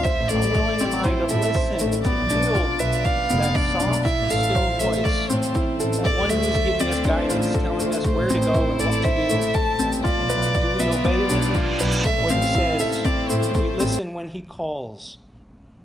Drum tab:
SH |x-xxx-xxx-xxx-xx|x-xxx-xxx-xxx-xx|x-xxx-xxx-xxx-xx|x-xxx-xxx-xxx-xx|
BD |o---o---o---o---|o---o---o---o---|o---o---o---o---|o---o---o---o---|

SH |x-xxx-xxx-xxx-xx|x-xxx-xxx-xxx-xx|x-xxx-xxx-xxx-xx|
BD |o---o---o---o---|o---o---o---o---|o---o---o---o---|